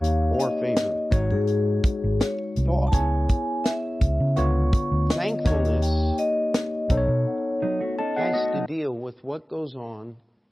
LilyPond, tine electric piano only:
\new Staff \with { instrumentName = "Tine electric piano" } { \time 4/4 \key cis \minor \tempo 4 = 83 <ais dis' g' cis''>4 r8 <gis dis' fis' cis''>4. r4 | <b dis' e' gis' cis''>4. r8 <d b eis' cis''>4. <ais dis' fis' g' cis''>8~ | <ais dis' fis' g' cis''>4 r8 <b dis' a' bis' cis''>4. a''16 fis''16 dis''8 | }